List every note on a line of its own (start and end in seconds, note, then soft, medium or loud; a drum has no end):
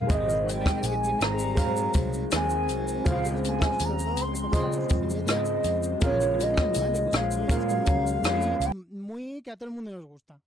0.00 0.11 D#4 medium
0.00 3.02 D#4 medium
0.00 0.07 G#4 medium
0.00 2.89 G#4 medium
0.00 0.10 A#4 medium
0.00 0.10 D#5 loud
0.00 0.15 F5 medium
0.07 0.69 G#1 loud
0.07 1.20 G#2 medium
0.07 1.20 D#3 medium
0.07 1.21 G#3 medium
0.07 1.19 C4 medium
0.07 1.16 G#4 medium
0.07 1.16 C5 medium
0.07 1.17 D#5 medium
0.07 kick loud
0.07 closed hi-hat medium
0.07 shaker medium
0.11 5.99 G#3 medium
0.11 3.04 C4 medium
0.11 0.48 D#5 medium
0.30 shaker medium
0.49 0.87 G5 medium
0.49 closed hi-hat soft
0.49 shaker medium
0.66 kick loud
0.66 cross-stick medium
0.66 shaker medium
0.83 1.13 A#1 loud
0.83 1.21 G#5 loud
0.83 closed hi-hat medium
0.83 tambourine medium
0.83 shaker medium
1.04 shaker medium
1.20 1.59 G#1 medium
1.20 1.58 G#3 soft
1.20 1.57 C4 soft
1.20 1.92 A#5 loud
1.20 cross-stick loud
1.20 closed hi-hat medium
1.20 shaker medium
1.24 1.57 D#3 soft
1.39 shaker medium
1.55 2.29 G#2 medium
1.55 1.87 G#2 loud
1.55 2.31 D#3 medium
1.55 2.64 G#4 medium
1.55 2.65 C5 medium
1.55 2.65 F5 medium
1.55 kick medium
1.55 closed hi-hat medium
1.55 shaker medium
1.59 2.33 G#3 medium
1.59 2.34 C4 medium
1.77 shaker medium
1.94 2.24 C2 medium
1.94 kick medium
1.94 closed hi-hat medium
1.94 shaker medium
2.14 shaker medium
2.31 2.70 D#2 medium
2.31 3.05 G#2 medium
2.31 3.06 D#3 medium
2.31 3.08 G#3 medium
2.31 3.08 C4 medium
2.31 cross-stick medium
2.31 closed hi-hat medium
2.31 tambourine medium
2.31 shaker medium
2.35 3.03 G#5 loud
2.50 shaker soft
2.69 2.99 C2 medium
2.69 closed hi-hat soft
2.69 shaker soft
2.88 shaker medium
3.04 3.65 C#2 loud
3.04 4.52 C#3 medium
3.04 5.99 C#3 medium
3.04 4.54 F3 medium
3.04 4.13 C#4 medium
3.04 4.13 F4 medium
3.04 5.99 F4 medium
3.04 4.13 G#4 medium
3.04 5.99 C5 medium
3.04 4.13 C5 medium
3.04 4.14 F5 medium
3.04 kick loud
3.04 closed hi-hat medium
3.04 shaker medium
3.09 4.56 G#3 medium
3.09 4.56 C4 loud
3.09 3.26 F5 loud
3.25 shaker soft
3.44 closed hi-hat soft
3.44 shaker soft
3.49 3.86 G#5 medium
3.62 kick medium
3.62 cross-stick loud
3.62 shaker medium
3.79 4.17 D#2 loud
3.79 closed hi-hat medium
3.79 tambourine medium
3.79 shaker medium
3.84 4.23 A#5 loud
3.99 shaker medium
4.17 4.47 C#2 medium
4.17 closed hi-hat medium
4.17 shaker medium
4.21 4.93 C6 loud
4.35 shaker medium
4.52 4.83 C#3 loud
4.52 5.26 C#3 medium
4.52 5.29 F3 medium
4.52 5.61 C#4 medium
4.52 5.60 F4 medium
4.52 5.61 G#4 medium
4.52 5.61 C5 medium
4.52 5.61 D#5 medium
4.52 kick medium
4.52 closed hi-hat medium
4.52 shaker medium
4.56 5.29 G#3 medium
4.56 5.29 C4 medium
4.72 shaker medium
4.89 5.28 F2 medium
4.89 kick medium
4.89 closed hi-hat medium
4.89 shaker soft
5.10 shaker medium
5.27 5.57 G#2 medium
5.27 6.02 C#3 medium
5.27 6.03 F3 medium
5.27 6.04 G#3 medium
5.27 6.03 C4 medium
5.27 5.99 D#5 medium
5.27 cross-stick medium
5.27 closed hi-hat medium
5.27 tambourine medium
5.27 shaker medium
5.45 shaker soft
5.64 5.94 F2 medium
5.64 closed hi-hat soft
5.64 shaker soft
5.83 shaker medium
6.00 6.61 A#1 loud
6.00 7.13 A#2 medium
6.00 7.14 F3 medium
6.00 8.72 G#3 medium
6.00 8.72 A#3 medium
6.00 6.07 C4 medium
6.00 8.72 C#4 loud
6.00 7.09 F4 medium
6.00 7.09 G#4 medium
6.00 7.10 A#4 medium
6.00 7.10 F5 medium
6.00 kick loud
6.00 closed hi-hat medium
6.00 shaker medium
6.04 7.14 G#3 medium
6.04 7.11 C#4 medium
6.04 7.12 C#4 medium
6.04 6.44 C#5 medium
6.21 shaker medium
6.40 7.15 D#5 medium
6.40 closed hi-hat soft
6.40 shaker soft
6.57 kick loud
6.57 cross-stick loud
6.57 shaker medium
6.74 7.06 C2 medium
6.74 closed hi-hat medium
6.74 tambourine medium
6.74 shaker medium
6.95 shaker medium
7.13 7.43 A#1 loud
7.13 7.51 G#3 soft
7.13 7.50 C#4 soft
7.13 8.67 F5 loud
7.13 cross-stick loud
7.13 closed hi-hat medium
7.13 shaker medium
7.17 7.51 F3 soft
7.31 shaker medium
7.48 7.79 A#2 loud
7.48 8.23 A#2 medium
7.48 8.24 F3 medium
7.48 8.57 C#4 medium
7.48 8.58 F4 medium
7.48 8.58 G#4 medium
7.48 8.58 A#4 medium
7.48 8.59 F5 medium
7.48 kick medium
7.48 closed hi-hat medium
7.48 shaker medium
7.53 8.26 G#3 medium
7.53 8.26 C#4 medium
7.69 shaker soft
7.86 8.17 C#2 medium
7.86 kick medium
7.86 closed hi-hat medium
7.86 shaker medium
8.07 shaker medium
8.23 8.53 F2 medium
8.23 8.72 A#2 medium
8.23 8.72 F3 medium
8.23 8.72 G#3 medium
8.23 cross-stick medium
8.23 closed hi-hat medium
8.23 tambourine medium
8.23 shaker medium
8.28 8.72 C#4 medium
8.42 shaker soft
8.60 8.72 C#2 loud
8.60 closed hi-hat soft
8.60 shaker soft
8.65 8.72 G5 loud